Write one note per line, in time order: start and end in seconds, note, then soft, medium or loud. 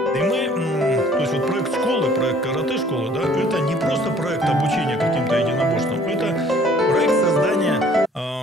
0.06 0.22 G4 medium
0.06 0.21 C5 medium
0.20 0.36 G3 medium
0.20 0.77 D5 medium
0.36 0.52 B3 medium
0.52 0.68 G3 medium
0.66 0.82 G4 medium
0.81 0.96 G3 medium
0.81 0.97 E5 medium
0.98 1.13 F4 medium
0.98 1.12 C5 medium
1.12 1.28 B3 medium
1.12 1.42 D5 medium
1.28 1.43 G4 medium
1.43 1.58 C4 medium
1.43 1.73 C5 medium
1.59 1.74 E4 medium
1.73 1.89 C4 medium
1.73 2.00 B4 medium
1.88 2.04 G4 medium
2.03 2.18 C4 medium
2.03 3.19 C5 medium
2.18 2.34 E4 medium
2.33 2.49 C4 medium
2.48 2.64 G4 medium
2.63 2.78 C4 medium
2.78 2.94 E4 medium
2.93 3.09 C4 medium
3.09 3.23 G4 medium
3.23 3.38 C#3 medium
3.23 3.53 A4 medium
3.39 3.54 A3 medium
3.53 3.69 G3 medium
3.53 3.80 C#5 loud
3.68 3.84 E4 medium
3.82 3.97 C#3 medium
3.82 4.38 E5 loud
3.98 4.13 A3 medium
4.12 4.28 G3 medium
4.28 4.42 E4 medium
4.41 4.57 D3 medium
4.41 4.71 G5 loud
4.57 4.73 D4 medium
4.71 4.88 A3 medium
4.71 5.01 F#5 medium
4.87 5.01 A4 medium
5.00 5.16 E3 medium
5.00 5.27 E5 loud
5.16 5.32 B3 medium
5.30 5.46 G3 medium
5.30 5.60 D5 loud
5.46 5.61 E4 medium
5.60 5.75 E3 medium
5.60 6.45 E5 loud
5.76 5.91 B3 medium
5.91 6.07 G3 medium
6.06 6.21 E4 medium
6.20 6.34 E3 medium
6.36 6.51 B3 medium
6.50 6.65 G3 medium
6.50 6.64 C5 loud
6.65 6.79 E4 medium
6.65 6.79 B4 loud
6.79 6.93 F#3 medium
6.79 7.08 A4 loud
6.95 7.09 D4 medium
7.08 7.24 A3 medium
7.08 7.34 C5 loud
7.23 7.38 A4 medium
7.36 7.51 F#3 medium
7.36 7.81 D5 loud
7.52 7.67 D4 medium
7.67 7.82 A3 medium
7.81 7.96 A4 medium
7.81 7.96 F#5 loud
7.94 8.06 G3 medium
7.94 8.06 E5 loud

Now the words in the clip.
И мы, то есть вот проект школы, проект карате школы, да, это не просто проект обучения каким-то единоборствам, это проект создания э,